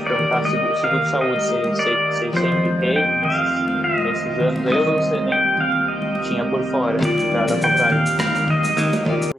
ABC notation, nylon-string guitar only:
X:1
M:4/4
L:1/8
Q:"Swing 16ths" 1/4=103
K:Eblyd
V:1 name="Nylon-string guitar"
[E,EGBf]8 | [F,CGAe]8 | [C,CEBe]8 | [E,B,FGd]4- [E,B,FGd] z2 [E,B,FGd] |]